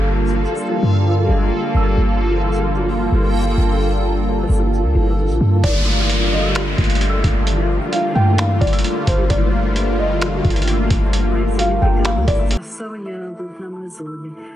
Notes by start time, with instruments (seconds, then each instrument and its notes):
Already playing: 808-style bass G1, analog synth pad D3 G3 A#3 F4 A4, synth texture A#3 A4 F5, downlifter
0.83 808-style bass G2
1.29 808-style bass G1
1.74 808-style bass G1
1.97 808-style bass G1, synth texture G5
3.12 808-style bass G1
3.58 808-style bass G1
4.49 808-style bass G1
4.83 808-style bass D2
4.95 808-style bass G1
5.29 808-style bass A#1
5.41 808-style bass G2
5.64 808-style bass G1, analog synth pad D3 G3 A3 A#3 F4, felt piano D5, kick, closed hi-hat, downlifter
6.09 closed hi-hat
6.32 felt piano D#5
6.55 finger snap, closed hi-hat
6.78 808-style bass G1, kick, closed hi-hat
6.84 closed hi-hat
6.90 closed hi-hat
6.95 closed hi-hat
7.01 closed hi-hat
7.24 808-style bass G1, kick, closed hi-hat
7.47 closed hi-hat
7.92 felt piano F5, closed hi-hat
8.15 808-style bass G2, felt piano G5
8.38 felt piano F5, finger snap, closed hi-hat
8.61 808-style bass G1, felt piano D5, kick, closed hi-hat
8.67 closed hi-hat
8.73 closed hi-hat
8.79 closed hi-hat
8.84 closed hi-hat
9.07 808-style bass G1, felt piano C5, kick, closed hi-hat
9.30 808-style bass G1, felt piano D5, kick, closed hi-hat
9.76 closed hi-hat
9.99 felt piano D#5
10.21 finger snap, closed hi-hat
10.45 808-style bass G1, kick, closed hi-hat
10.50 closed hi-hat
10.56 closed hi-hat
10.62 closed hi-hat
10.68 closed hi-hat
10.90 808-style bass G1, kick, closed hi-hat
11.13 closed hi-hat
11.59 felt piano F5, closed hi-hat
11.82 808-style bass G1, felt piano G5
12.05 felt piano F5, finger snap, closed hi-hat
12.16 808-style bass D2
12.28 808-style bass G1, felt piano D5, kick, closed hi-hat
12.51 closed hi-hat